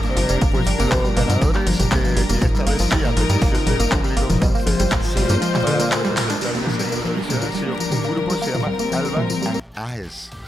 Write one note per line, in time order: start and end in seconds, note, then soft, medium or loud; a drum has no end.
0.00 4.38 G3 medium
0.00 2.38 D4 medium
0.00 2.38 A#4 medium
0.05 0.09 A#3 medium
0.05 tambourine soft
0.17 0.25 G1 loud
0.17 0.27 F3 medium
0.17 open hi-hat loud
0.29 0.37 F1 medium
0.29 0.39 G3 medium
0.29 closed hi-hat medium
0.29 tambourine medium
0.41 0.50 G1 loud
0.41 0.46 A#3 medium
0.41 kick loud
0.41 closed hi-hat medium
0.41 tambourine medium
0.54 0.64 F3 medium
0.54 mid tom medium
0.54 tambourine soft
0.66 0.75 G1 loud
0.66 0.77 G3 medium
0.66 open hi-hat loud
0.79 0.87 G1 medium
0.79 0.84 A#3 medium
0.79 closed hi-hat medium
0.79 tambourine medium
0.91 1.00 G1 loud
0.91 1.02 F3 medium
0.91 kick loud
0.91 clap loud
0.91 closed hi-hat medium
0.91 tambourine medium
1.05 1.14 G3 medium
1.05 tambourine soft
1.17 1.25 G1 loud
1.17 1.21 A#3 medium
1.17 mid tom loud
1.17 open hi-hat loud
1.29 1.37 G2 medium
1.29 1.39 F3 medium
1.29 closed hi-hat medium
1.29 tambourine medium
1.41 1.50 G1 loud
1.41 1.52 G3 medium
1.41 kick loud
1.41 closed hi-hat medium
1.41 tambourine medium
1.54 1.59 A#3 medium
1.54 clap soft
1.54 tambourine soft
1.66 1.75 G1 medium
1.66 1.77 F3 medium
1.66 open hi-hat loud
1.79 1.87 G1 medium
1.79 1.89 G3 medium
1.79 closed hi-hat medium
1.79 mid tom loud
1.79 tambourine medium
1.92 2.00 G1 loud
1.92 1.96 A#3 medium
1.92 kick loud
1.92 clap loud
1.92 closed hi-hat medium
1.92 tambourine medium
2.05 2.14 F3 medium
2.05 tambourine soft
2.16 2.25 G1 loud
2.16 2.27 G3 medium
2.16 open hi-hat loud
2.29 2.37 F1 medium
2.29 2.34 A#3 medium
2.29 closed hi-hat medium
2.29 tambourine medium
2.42 2.50 G1 loud
2.42 2.52 F3 medium
2.42 4.40 D#4 medium
2.42 4.40 A#4 medium
2.42 kick loud
2.42 closed hi-hat medium
2.42 mid tom loud
2.42 tambourine medium
2.55 2.64 G3 medium
2.55 tambourine soft
2.66 2.75 G1 loud
2.66 2.71 A#3 medium
2.66 open hi-hat loud
2.79 2.87 G1 medium
2.79 2.90 F3 medium
2.79 closed hi-hat medium
2.79 tambourine medium
2.92 3.00 G1 loud
2.92 3.02 G3 medium
2.92 kick loud
2.92 clap loud
2.92 closed hi-hat medium
2.92 tambourine medium
3.05 3.09 A#3 medium
3.05 mid tom loud
3.05 tambourine soft
3.17 3.25 G1 medium
3.17 3.27 F3 medium
3.17 open hi-hat loud
3.29 3.37 G2 medium
3.29 3.39 G3 medium
3.29 closed hi-hat medium
3.29 tambourine medium
3.41 3.50 G1 loud
3.41 3.46 A#3 medium
3.41 kick loud
3.41 closed hi-hat medium
3.41 tambourine medium
3.55 3.65 F3 medium
3.55 open hi-hat medium
3.55 tambourine soft
3.67 3.75 G1 medium
3.67 3.77 G3 medium
3.67 mid tom loud
3.67 open hi-hat loud
3.79 3.87 G1 medium
3.79 3.84 A#3 medium
3.79 closed hi-hat medium
3.79 tambourine medium
3.92 4.00 G1 loud
3.92 4.02 F3 medium
3.92 kick loud
3.92 clap loud
3.92 closed hi-hat medium
3.92 tambourine medium
4.04 4.14 G3 medium
4.04 tambourine soft
4.17 4.25 G1 loud
4.17 4.21 A#3 medium
4.17 open hi-hat loud
4.29 4.37 F1 medium
4.29 4.39 F3 medium
4.29 closed hi-hat medium
4.29 mid tom loud
4.29 tambourine medium
4.42 4.50 G1 loud
4.42 4.52 G3 medium
4.42 6.40 G#3 medium
4.42 6.40 F4 medium
4.42 6.40 C5 medium
4.42 kick loud
4.42 closed hi-hat medium
4.42 tambourine medium
4.55 4.59 A#3 medium
4.55 tambourine soft
4.67 4.75 G1 medium
4.67 4.77 F3 medium
4.67 open hi-hat loud
4.79 4.87 G1 medium
4.79 4.90 G3 medium
4.79 closed hi-hat medium
4.79 tambourine medium
4.91 5.00 G1 loud
4.91 4.96 A#3 medium
4.91 kick loud
4.91 clap loud
4.91 closed hi-hat medium
4.91 mid tom medium
4.91 tambourine medium
5.05 5.15 F3 medium
5.05 tambourine soft
5.17 5.25 G1 medium
5.17 5.27 G3 medium
5.17 open hi-hat loud
5.29 5.37 G2 medium
5.29 5.34 A#3 medium
5.29 closed hi-hat medium
5.29 tambourine medium
5.42 5.52 F3 medium
5.42 closed hi-hat medium
5.42 tambourine medium
5.55 5.64 G3 medium
5.55 clap soft
5.55 mid tom loud
5.55 tambourine soft
5.67 5.74 D3 loud
5.67 open hi-hat loud
5.80 5.86 A#3 medium
5.80 closed hi-hat medium
5.80 tambourine medium
5.92 5.96 G#3 loud
5.92 clap loud
5.92 closed hi-hat medium
5.92 tambourine medium
6.05 6.09 G3 loud
6.05 tambourine soft
6.17 6.24 A#4 medium
6.17 clap medium
6.17 mid tom loud
6.17 open hi-hat loud
6.30 6.36 D4 medium
6.30 closed hi-hat medium
6.30 tambourine medium
6.41 9.60 G3 medium
6.41 6.52 G3 medium
6.41 8.40 D4 medium
6.41 9.60 A#4 medium
6.41 tambourine medium
6.41 crash medium
6.41 downlifter medium
6.55 6.59 A#3 medium
6.55 tambourine soft
6.67 6.77 F3 medium
6.67 mid tom medium
6.79 6.89 G3 medium
6.79 tambourine medium
6.92 6.96 A#3 medium
6.92 tambourine medium
7.05 7.15 F3 medium
7.05 tambourine soft
7.17 7.27 G3 medium
7.30 7.34 A#3 medium
7.30 mid tom medium
7.30 tambourine medium
7.42 7.52 F3 medium
7.42 tambourine medium
7.55 7.64 G3 medium
7.55 tambourine soft
7.67 7.71 A#3 medium
7.80 7.89 F3 medium
7.80 tambourine medium
7.92 8.02 G3 medium
7.92 mid tom medium
7.92 tambourine medium
8.04 8.09 A#3 medium
8.04 tambourine soft
8.17 8.27 F3 medium
8.30 8.39 G3 medium
8.30 tambourine medium
8.42 8.46 A#3 medium
8.42 9.60 C4 medium
8.42 tambourine medium
8.54 8.64 F3 medium
8.54 mid tom medium
8.54 tambourine soft
8.67 8.77 G3 medium
8.79 8.84 A#3 medium
8.79 tambourine medium
8.92 9.02 F3 medium
8.92 tambourine medium
9.05 9.15 G3 medium
9.05 tambourine soft
9.17 9.21 A#3 medium
9.17 mid tom medium
9.30 9.40 F3 medium
9.30 tambourine medium
9.42 9.52 G3 medium
9.42 tambourine medium
9.54 9.59 A#3 medium
9.54 tambourine soft